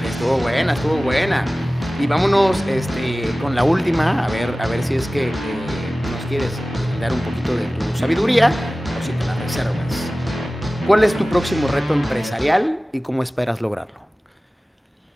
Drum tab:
CC |x-x-x-x-|x-x-x-x-|x-x-x-x-|x-x-x-x-|
SD |o-o-o-o-|o-o-o-o-|o-o-o-o-|o-o-o-o-|
FT |--------|--------|--------|--------|
BD |o-o-o-o-|o-o-o-o-|o-o-o-o-|o-o-o-o-|

CC |x-x-x-x-|x-x-x-x-|x-x-x-x-|x-x-x---|
SD |o-o-o-o-|o-o-o-o-|o-o-o-o-|o-o-o-o-|
FT |--------|--------|--------|-------o|
BD |o-o-o-o-|o-o-o-o-|o-o-o-o-|o-o-o-o-|

CC |x-x-x-x-|
SD |o-o-o-o-|
FT |--------|
BD |o-o-o-o-|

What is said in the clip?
Estuvo buena, estuvo buena. Y vámonos este, con la última, a ver, a ver si es que eh, nos quieres brindar un poquito de tu sabiduría o si te la reservas. ¿Cuál es tu próximo reto empresarial y cómo esperas lograrlo?